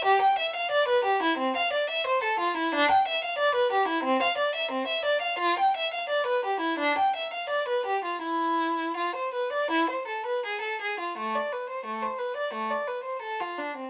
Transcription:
\new Staff \with { instrumentName = "Violin" } { \time 4/4 \key a \minor \tempo 4 = 88 g'16 g''16 e''16 f''16 d''16 b'16 g'16 e'16 c'16 f''16 d''16 e''16 c''16 a'16 f'16 e'16 | d'16 g''16 e''16 f''16 d''16 b'16 g'16 e'16 c'16 f''16 d''16 e''16 c'16 e''16 d''16 f''16 | f'16 g''16 e''16 f''16 d''16 b'16 g'16 e'16 d'16 g''16 e''16 f''16 d''16 b'16 g'16 f'16 | e'4 f'16 c''16 b'16 d''16 e'16 c''16 a'16 b'16 gis'16 a'16 gis'16 f'16 |
a16 d''16 b'16 c''16 a16 c''16 b'16 d''16 a16 d''16 b'16 c''16 a'16 f'16 d'16 c'16 | }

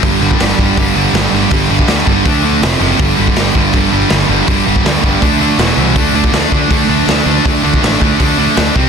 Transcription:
<<
  \new Staff \with { instrumentName = "Distorted electric guitar" } { \clef bass \time 4/4 \key d \mixolydian \tempo 4 = 162 <g, d g>8 <g, d g>8 <g, d g>8 <g, d g>8 <g, d g>8 <g, d g>8 <g, d g>8 <g, d g>8 | <g, d g>8 <g, d g>8 <g, d g>8 <g, d g>8 <d a d'>8 <d a d'>8 <f, c f>8 <f, c f>8 | <g, d g>8 <g, d g>8 <g, d g>8 <g, d g>8 <g, d g>8 <g, d g>8 <g, d g>8 <g, d g>8 | <g, d g>8 <g, d g>8 <g, d g>8 <g, d g>8 <d a d'>8 <d a d'>8 <e, b, e>8 <e, b, e>8 |
<d a d'>8 <d a d'>8 <d a d'>8 <d a d'>8 <d a d'>8 <d a d'>8 <d a d'>8 <d a d'>8 | <d a d'>8 <d a d'>8 <d a d'>8 <d a d'>8 <d a d'>8 <d a d'>8 <d a d'>8 <c g c'>8 | }
  \new Staff \with { instrumentName = "Overdriven electric guitar" } { \clef bass \time 4/4 \key d \mixolydian <g, d g>8 <g, d g>8 <g, d g>8 <g, d g>8 <g, d g>8 <g, d g>8 <g, d g>8 <g, d g>8 | <g, d g>8 <g, d g>8 <g, d g>8 <g, d g>8 <d a d'>8 <d a d'>8 <f, c f>8 <f, c f>8 | <g, d g>8 <g, d g>8 <g, d g>8 <g, d g>8 <g, d g>8 <g, d g>8 <g, d g>8 <g, d g>8 | <g, d g>8 <g, d g>8 <g, d g>8 <g, d g>8 <d a d'>8 <d a d'>8 <e, b, e>8 <e, b, e>8 |
<d a d'>8 <d a d'>8 <d a d'>8 <d a d'>8 <d a d'>8 <d a d'>8 <d a d'>8 <d a d'>8 | <d a d'>8 <d a d'>8 <d a d'>8 <d a d'>8 <d a d'>8 <d a d'>8 <d a d'>8 <c g c'>8 | }
  \new Staff \with { instrumentName = "Picked electric bass" } { \clef bass \time 4/4 \key d \mixolydian g,,8 g,,8 g,,8 g,,8 g,,8 g,,8 g,,8 g,,8 | g,,8 g,,8 d,8 g,,8 d,4 f,,8 fis,,8 | g,,8 g,,8 g,,8 g,,8 g,,8 g,,8 g,,8 g,,8 | g,,8 g,,8 d,8 g,,8 d,4 e,,8 c,8 |
d,8 d,8 d,8 d,8 d,8 d,8 d,8 d,8 | d,8 d,8 a,,8 d,8 d,4 d,8 c,8 | }
  \new DrumStaff \with { instrumentName = "Drums" } \drummode { \time 4/4 <hho bd>8. bd16 <hho sn>8 bd8 <hho bd>4 <hho sn>4 | <hho bd>8. bd16 <hho sn>8 bd8 <hho bd>4 <hho sn>4 | <hho bd>8. bd16 <hho sn>8 bd8 <hho bd>4 <hho sn>4 | <hho bd>8. bd16 <hho sn>8 bd8 <hho bd>4 <hho sn>4 |
<hho bd>8. bd16 <hho sn>8 bd8 <hho bd>4 <hho sn>4 | <hho bd>8. bd16 <hho sn>8 bd8 <hho bd>4 <hho sn>8 bd8 | }
>>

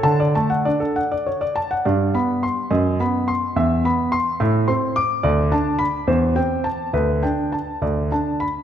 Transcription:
<<
  \new Staff \with { instrumentName = "Grand piano" } { \time 6/8 \key d \major \tempo 4. = 70 a''16 d''16 a''16 fis''16 d''16 a'16 fis''16 d''16 cis''16 d''16 a''16 fis''16 | \key g \major d''8 b''8 c'''8 dis''8 b''8 c'''8 | e''8 b''8 c'''8 e''8 c'''8 d'''8 | d''8 a''8 b''8 c''8 g''8 a''8 |
b'8 g''8 a''8 d''8 a''8 b''8 | }
  \new Staff \with { instrumentName = "Grand piano" } { \time 6/8 \key d \major d8 a8 d'8 r4. | \key g \major g,8 b8 r8 fis,8 b8 r8 | e,8 b8 r8 a,8 c'8 r8 | d,8 d'8 r8 e,8 c'8 r8 |
d,8 d'8 r8 d,8 d'8 r8 | }
>>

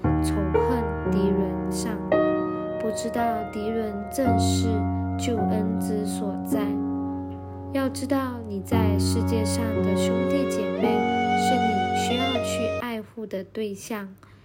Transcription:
<<
  \new Staff \with { instrumentName = "Violin" } { \time 4/4 \key fis \major \tempo 4 = 56 r1 | r1 | r8 cis''4. fis''4~ fis''16 eis''16 dis''8 | }
  \new Staff \with { instrumentName = "Ambient pad" } { \time 4/4 \key fis \major r1 | r1 | <fis gis' ais'>1 | }
  \new Staff \with { instrumentName = "Upright piano" } { \time 4/4 \key fis \major r8 ais'4. dis''4 eis''4 | eis''4 fis''2 r4 | r1 | }
  \new Staff \with { instrumentName = "Upright piano" } { \clef bass \time 4/4 \key fis \major dis,4 fis4 <dis' fis'>2 | fis,4 fis4 <cis' gis'>2 | fis,4 fis4 <ais gis'>2 | }
>>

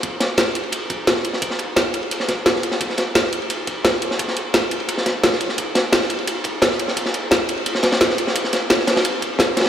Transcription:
\new DrumStaff \with { instrumentName = "Drums" } \drummode { \time 4/4 \tempo 4 = 173 <hh bd cymr>8 <hh cymr sn>8 <hh cymr sn>16 sn16 <hh cymr>16 cymr16 <hh cymr>8 <hh bd cymr>8 <hh cymr sn>16 sn16 <hh cymr>16 sn16 | <hh bd cymr>16 sn16 <hh cymr>8 <hh cymr sn>8 <hh cymr>16 cymr16 <hh cymr>16 sn16 <hh bd cymr sn>8 <hh cymr sn>16 sn16 <hh cymr>16 sn16 | <hh bd cymr>16 sn16 <hh cymr sn>8 <hh cymr sn>16 sn16 <hh cymr>16 cymr16 <hh cymr>8 <hh bd cymr>8 <hh cymr sn>16 sn16 <hh cymr>16 sn16 | <hh bd cymr>16 sn16 <hh cymr>8 <hh cymr sn>8 <hh cymr>16 cymr16 <hh cymr>16 sn16 <hh bd cymr sn>8 <hh cymr sn>16 sn16 <hh cymr>16 sn16 |
<hh bd cymr>8 <hh cymr sn>8 <hh cymr sn>16 sn16 <hh cymr>16 cymr16 <hh cymr>8 <hh bd cymr>8 <hh cymr sn>16 sn16 <hh cymr>16 sn16 | <hh bd cymr>16 sn16 <hh cymr>8 <hh cymr sn>8 <hh cymr>16 cymr16 <hh cymr>16 sn16 <hh bd cymr sn>16 <cymr sn>16 <hh cymr sn>16 sn16 <hh cymr>16 sn16 | <hh bd cymr>16 sn16 <hh cymr sn>8 <hh cymr sn>16 sn16 <hh cymr sn>16 <cymr sn>16 <hh cymr>8 <hh bd cymr>8 <hh cymr sn>16 bd16 <hh cymr sn>32 <cymr sn>32 cymr16 | }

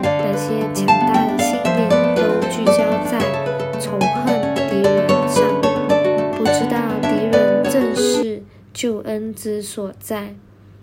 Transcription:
\new Staff \with { instrumentName = "Nylon-string guitar" } { \time 3/4 \key d \dorian \tempo 4 = 112 << { <d'' f''>4. <f'' a''>8 <e'' g''>8 <d'' f''>8 | <c'' e''>8 <b' d''>8 <f' b'>8 <a' c''>8 <a' d''>4 | \key d \lydian <cis'' e''>4. <e'' gis''>8 <d'' fis''>8 <cis'' e''>8 | <a' d''>8 <a' cis''>8 <gis' b'>8 <a' cis''>8 <a' d''>4 |
<d'' fis''>4 <cis'' e''>8 <b' d''>8 <a' cis''>8 <gis' b'>8 | } \\ { d16 a'16 b'16 a'16 a16 g16 a16 b16 a16 d'16 a'16 d'16 | f16 a16 b16 a16 d'16 c'16 a16 b16 a16 d'16 a16 d'16 | cis16 a'16 b'16 a'16 a16 gis16 a16 b16 a16 cis'16 a'16 cis'16 | d16 a16 b16 a16 d'16 cis'16 a16 b16 a16 fis'16 a16 d'16 |
d16 b16 cis'16 b16 d'16 cis'16 b16 cis'16 b16 fis'16 b16 d'16 | } >> }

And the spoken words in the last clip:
那些强大的心灵都聚焦在仇恨敌人上，不知道敌人正是救恩之所在。